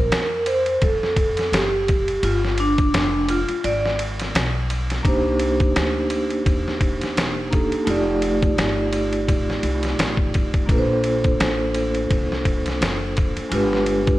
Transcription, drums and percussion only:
0.12 snare, hi-hat pedal, ride
0.46 ride
0.66 ride
0.82 kick, ride
1.03 snare
1.16 kick, ride
1.37 snare, ride
1.53 snare, hi-hat pedal, ride
1.88 kick, ride
2.08 ride
2.23 ride
2.45 snare
2.58 ride
2.78 kick, ride
2.94 snare, hi-hat pedal, ride
3.29 ride
3.49 ride
3.64 ride
3.86 snare
3.99 ride
4.20 snare, ride
4.35 snare, hi-hat pedal, ride
4.70 ride
4.90 snare, ride
5.05 kick, ride
5.39 ride
5.60 kick, ride
5.76 snare, hi-hat pedal, ride
6.10 ride
6.30 ride
6.46 kick, ride
6.68 snare
6.81 kick, ride
7.01 snare, ride
7.17 snare, hi-hat pedal, ride
7.53 kick, ride
7.72 ride
7.87 ride
8.22 ride
8.43 kick, ride
8.58 snare, hi-hat pedal, ride
8.93 ride
9.13 ride
9.28 kick, ride
9.50 snare
9.63 ride
9.83 snare, ride
9.99 snare, hi-hat pedal, ride
10.17 kick
10.34 kick, ride
10.54 kick, ride
10.69 kick, ride
11.04 ride
11.24 kick, ride
11.40 snare, hi-hat pedal, ride
11.74 ride
11.95 ride
12.11 kick, ride
12.32 snare
12.45 kick, ride
12.66 snare, ride
12.82 snare, hi-hat pedal, ride
13.17 kick, ride
13.37 ride
13.52 ride
13.73 snare
13.86 ride
14.07 kick, ride

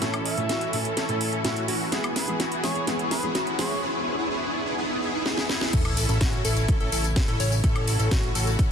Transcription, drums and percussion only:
0.02 snare, closed hi-hat
0.14 closed hi-hat, high woodblock
0.26 open hi-hat
0.37 closed hi-hat
0.49 snare, closed hi-hat
0.61 closed hi-hat
0.73 open hi-hat
0.85 closed hi-hat
0.97 snare, closed hi-hat
1.09 closed hi-hat
1.21 open hi-hat
1.33 closed hi-hat
1.45 snare, closed hi-hat
1.56 closed hi-hat
1.68 open hi-hat
1.92 snare, closed hi-hat
2.04 closed hi-hat, high woodblock
2.16 snare, open hi-hat
2.28 closed hi-hat
2.40 snare, closed hi-hat
2.52 closed hi-hat
2.64 snare, open hi-hat
2.76 closed hi-hat
2.87 snare, closed hi-hat
2.99 closed hi-hat
3.11 snare, open hi-hat
3.23 closed hi-hat
3.35 snare, closed hi-hat
3.47 closed hi-hat
3.59 snare, open hi-hat
5.26 snare
5.37 snare
5.49 snare
5.61 snare
5.73 kick, closed hi-hat, crash, tambourine
5.85 closed hi-hat, high woodblock
5.97 open hi-hat, tambourine
6.09 closed hi-hat, tambourine
6.21 kick, snare, closed hi-hat, tambourine
6.33 closed hi-hat
6.45 open hi-hat, tambourine
6.57 closed hi-hat, tambourine
6.68 kick, closed hi-hat, tambourine
6.80 closed hi-hat
6.92 open hi-hat, tambourine
7.04 closed hi-hat, tambourine
7.16 kick, snare, closed hi-hat
7.28 closed hi-hat
7.40 open hi-hat, tambourine
7.52 tambourine
7.64 kick, closed hi-hat, tambourine
7.76 closed hi-hat, high woodblock
7.88 open hi-hat, tambourine
7.99 closed hi-hat, tambourine
8.11 kick, snare, closed hi-hat, tambourine
8.23 closed hi-hat
8.35 open hi-hat, tambourine
8.47 closed hi-hat, tambourine
8.59 kick, closed hi-hat, tambourine

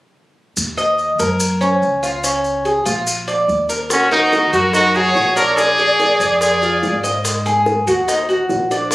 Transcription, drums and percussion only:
0.57 maracas
0.78 maracas
0.99 maracas
1.19 maracas
1.40 maracas
1.61 maracas
1.82 maracas
2.03 maracas
2.24 maracas
2.44 maracas
2.65 maracas
2.86 maracas
3.07 maracas
3.28 maracas
3.49 maracas
3.70 maracas
3.90 high bongo, maracas
4.12 high bongo, maracas
4.33 high bongo, maracas
4.53 high bongo, maracas
4.73 high bongo, maracas
4.95 maracas
5.16 high bongo, low bongo, maracas
5.37 high bongo, maracas
5.57 high bongo, maracas
5.79 high bongo, maracas
6.00 high bongo, maracas
6.20 high bongo, maracas
6.41 high bongo, maracas
6.62 maracas
6.83 high bongo, low bongo, maracas
7.04 high bongo, maracas
7.25 high bongo, maracas
7.46 high bongo, maracas
7.66 high bongo, maracas
7.87 high bongo, maracas
8.08 high bongo, maracas
8.29 maracas
8.49 high bongo, low bongo, maracas
8.71 high bongo, maracas
8.91 high bongo

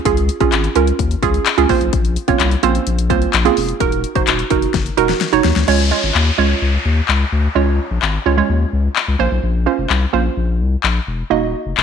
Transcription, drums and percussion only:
0.05 kick, closed hi-hat
0.17 closed hi-hat
0.29 closed hi-hat
0.40 kick, closed hi-hat
0.52 clap, closed hi-hat
0.64 closed hi-hat
0.75 closed hi-hat
0.87 closed hi-hat
0.99 kick, closed hi-hat
1.11 closed hi-hat
1.23 kick, closed hi-hat
1.34 closed hi-hat
1.46 clap, closed hi-hat
1.58 closed hi-hat
1.69 kick, open hi-hat
1.81 closed hi-hat
1.93 kick, closed hi-hat
2.05 closed hi-hat
2.16 closed hi-hat
2.28 kick, closed hi-hat
2.40 clap, closed hi-hat
2.51 closed hi-hat
2.63 closed hi-hat
2.75 closed hi-hat
2.87 closed hi-hat
2.99 closed hi-hat
3.10 kick, closed hi-hat
3.22 closed hi-hat
3.33 clap, closed hi-hat
3.45 closed hi-hat
3.57 open hi-hat
3.69 closed hi-hat
3.80 kick, closed hi-hat
3.92 closed hi-hat
4.04 closed hi-hat
4.15 kick, closed hi-hat
4.27 clap, closed hi-hat
4.39 closed hi-hat
4.50 kick, closed hi-hat
4.62 closed hi-hat
4.74 kick, snare, closed hi-hat
4.86 closed hi-hat
4.98 closed hi-hat
5.09 snare, closed hi-hat
5.21 snare, closed hi-hat
5.33 closed hi-hat
5.44 snare, closed hi-hat
5.56 snare, closed hi-hat
5.68 crash
6.15 clap
7.08 clap
8.02 clap
8.96 clap
9.90 clap
10.83 clap
11.77 clap

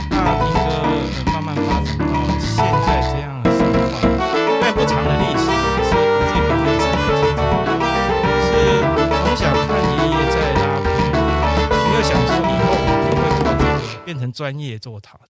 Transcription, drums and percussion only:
0.11 high conga, short guiro
0.25 high conga, low conga, low agogo, long guiro
0.40 high conga, low conga
0.54 high conga, low timbale, low agogo, short guiro
0.69 high conga, short guiro
0.83 high conga, low agogo, long guiro
0.97 high conga
1.12 high conga, low agogo, short guiro
1.27 high conga, low agogo, short guiro
1.41 high conga, long guiro
1.56 high conga, low agogo
1.71 high conga, low timbale, low agogo, short guiro
1.85 high conga, short guiro
2.00 high conga, long guiro
2.14 high conga, low agogo
2.29 high conga, low agogo, short guiro
2.43 high conga, short guiro
2.58 high conga, low conga, low agogo, long guiro
2.72 high conga, low conga
2.87 high conga, low agogo, short guiro
3.01 high conga, short guiro
3.45 high conga, high timbale, long guiro
3.59 high conga, high timbale, long guiro
3.74 high conga, high timbale, long guiro
4.03 high conga, high timbale, long guiro
4.33 high conga
4.47 high conga, low agogo
4.61 high conga, low agogo
4.76 high conga
4.90 high conga, low conga, low agogo
5.05 high conga, low conga
5.19 high conga, low timbale, low agogo
5.34 high conga
5.48 high conga, low agogo
5.63 high conga
5.77 high conga, low agogo
5.92 high conga, low agogo
6.06 high conga
6.21 high conga, low agogo
6.35 high conga, low timbale, low agogo
6.50 high conga
6.64 high conga
6.79 high conga, low agogo
6.93 high conga, low agogo
7.08 high conga
7.22 high conga, low conga, low agogo
7.37 high conga, low conga
7.51 high conga, low timbale, low agogo
7.65 high conga
7.80 high conga, low agogo
7.94 high conga
8.09 high conga, low agogo
8.23 high conga, low agogo
8.42 high conga
8.53 low agogo
8.62 low conga
8.67 low timbale, low agogo
8.72 low conga
8.81 low conga
8.91 low conga
8.96 high conga, long guiro
9.10 high conga, low agogo
9.25 high conga, low agogo, short guiro
9.40 high conga, short guiro
9.54 high conga, low conga, low agogo, long guiro
9.69 high conga
9.83 high conga, low agogo, short guiro
9.98 high conga, short guiro
10.12 high conga, low agogo, long guiro
10.27 high conga
10.41 high conga, low agogo, short guiro
10.55 high conga, low agogo, short guiro
10.70 high conga, long guiro
10.84 high conga, low agogo
10.99 high conga, low agogo, short guiro
11.14 high conga, short guiro
11.28 high conga, long guiro
11.43 high conga, low agogo
11.57 high conga, low agogo, short guiro
11.71 high conga, short guiro
11.86 high conga, low conga, low agogo, long guiro
12.15 high conga, low timbale, low agogo, short guiro
12.29 high conga, short guiro
12.44 high conga, low agogo, long guiro
12.53 high conga
12.63 high conga
12.72 low conga, low agogo, short guiro
12.83 low conga
12.87 high timbale, low agogo, short guiro
13.02 low conga, long guiro
13.12 low conga
13.16 low timbale, low agogo
13.21 low conga
13.30 low conga, low timbale, low agogo, short guiro
13.41 low conga
13.45 low timbale, short guiro
13.50 low conga
13.59 low conga, low timbale, long guiro

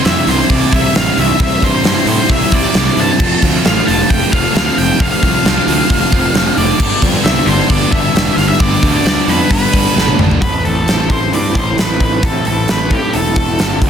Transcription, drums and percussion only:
0.05 snare, open hi-hat
0.27 open hi-hat
0.50 kick, open hi-hat
0.73 kick, open hi-hat
0.95 snare, open hi-hat
1.18 open hi-hat
1.40 kick, open hi-hat
1.62 kick, open hi-hat
1.84 snare, open hi-hat
2.07 open hi-hat
2.29 kick, open hi-hat
2.52 kick, open hi-hat
2.74 snare, open hi-hat
2.97 open hi-hat
3.20 kick, crash
3.42 kick, open hi-hat
3.65 snare, open hi-hat
3.88 open hi-hat
4.10 kick, open hi-hat
4.33 kick, open hi-hat
4.55 snare, open hi-hat
4.78 open hi-hat
5.00 kick, open hi-hat
5.23 kick, open hi-hat
5.45 snare, open hi-hat
5.68 open hi-hat
5.90 kick, open hi-hat
6.12 kick, open hi-hat
6.34 snare, open hi-hat
6.57 open hi-hat
6.80 kick, crash
7.02 kick, open hi-hat
7.25 snare, open hi-hat
7.47 open hi-hat
7.70 kick, open hi-hat
7.92 kick, open hi-hat
8.16 snare, open hi-hat
8.38 open hi-hat
8.60 kick, open hi-hat
8.83 kick, open hi-hat
9.06 snare, open hi-hat
9.28 open hi-hat
9.51 kick, open hi-hat
9.74 kick, open hi-hat
9.98 snare
10.08 high tom
10.19 mid tom
10.31 floor tom
10.42 kick, open hi-hat
10.65 open hi-hat
10.88 snare, open hi-hat
11.10 kick, open hi-hat
11.33 open hi-hat
11.55 kick, open hi-hat
11.78 snare, open hi-hat
12.00 kick, open hi-hat
12.23 kick, open hi-hat
12.45 open hi-hat
12.68 snare, open hi-hat
12.91 kick, open hi-hat
13.13 open hi-hat
13.36 kick, open hi-hat
13.59 snare, open hi-hat
13.82 kick, open hi-hat

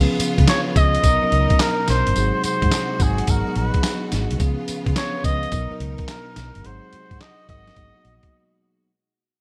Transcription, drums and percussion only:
0.20 closed hi-hat, tambourine
0.38 kick, closed hi-hat
0.48 snare, clap, closed hi-hat, tambourine
0.76 kick, closed hi-hat, tambourine
0.95 closed hi-hat
1.04 kick, closed hi-hat, tambourine
1.32 closed hi-hat
1.50 kick, closed hi-hat
1.60 snare, clap, closed hi-hat, tambourine
1.88 snare, closed hi-hat, tambourine
2.07 closed hi-hat
2.16 closed hi-hat, tambourine
2.44 closed hi-hat, tambourine
2.62 kick, closed hi-hat
2.72 snare, clap, closed hi-hat, tambourine
3.00 kick, closed hi-hat, tambourine
3.18 closed hi-hat
3.27 kick, closed hi-hat, tambourine
3.56 closed hi-hat
3.74 kick, closed hi-hat
3.83 snare, clap, closed hi-hat, tambourine
4.12 snare, closed hi-hat, tambourine
4.31 closed hi-hat
4.40 kick, closed hi-hat, tambourine
4.68 closed hi-hat, tambourine
4.86 kick, closed hi-hat
4.96 snare, clap, closed hi-hat, tambourine
5.24 kick, closed hi-hat, tambourine
5.43 closed hi-hat
5.52 kick, closed hi-hat, tambourine
5.80 closed hi-hat
5.98 kick, closed hi-hat
6.08 snare, clap, closed hi-hat, tambourine
6.36 snare, closed hi-hat, tambourine
6.55 closed hi-hat
6.64 closed hi-hat
6.93 closed hi-hat
7.11 kick, closed hi-hat
7.21 snare, clap, closed hi-hat
7.49 kick, closed hi-hat
7.67 snare, closed hi-hat
7.76 kick, closed hi-hat
8.05 closed hi-hat
8.23 kick, closed hi-hat

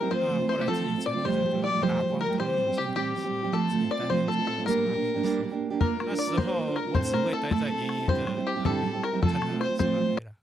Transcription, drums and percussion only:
5.81 bodhran
6.00 bodhran
6.38 bodhran
6.76 bodhran
6.95 bodhran
7.14 bodhran
7.51 bodhran
7.89 bodhran
8.08 bodhran
8.27 bodhran
8.65 bodhran
9.03 bodhran
9.23 bodhran
9.42 bodhran
9.61 bodhran
9.80 bodhran

